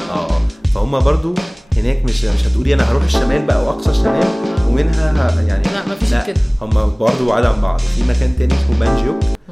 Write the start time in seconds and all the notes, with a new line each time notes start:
Already playing: A3 C#4 E4 G4
0.15 snare
0.29 A1, snare, open hi-hat
0.50 closed hi-hat
0.65 E1, kick, open hi-hat
1.00 B1, kick, open hi-hat
1.36 snare, open hi-hat
1.57 closed hi-hat
1.72 E1, kick, open hi-hat
2.08 open hi-hat
2.29 B1, snare
2.43 open hi-hat
2.65 C#2
2.79 snare, open hi-hat
3.01 snare
3.14 E1 A3 C#4 E4 G4, open hi-hat
3.50 kick, open hi-hat
3.85 A1 A3 C#4 E4 G4, kick, open hi-hat
4.05 A3 C#4 E4
4.09 G4
4.21 snare, open hi-hat
4.44 snare
4.57 A1, kick, open hi-hat
4.93 open hi-hat
5.14 E2, snare
5.29 open hi-hat
5.50 G1, closed hi-hat
5.64 snare, open hi-hat
5.87 snare
6.00 A1, snare, open hi-hat
6.21 closed hi-hat
6.36 E1, kick, open hi-hat
6.71 B1, kick, open hi-hat
7.07 snare, open hi-hat
7.28 closed hi-hat
7.43 E1, kick, open hi-hat
7.79 open hi-hat
8.01 B1, snare
8.14 open hi-hat
8.36 C#2
8.50 snare, open hi-hat
8.72 snare
8.85 E1 A3 C#4 E4 G4, open hi-hat
9.22 kick, open hi-hat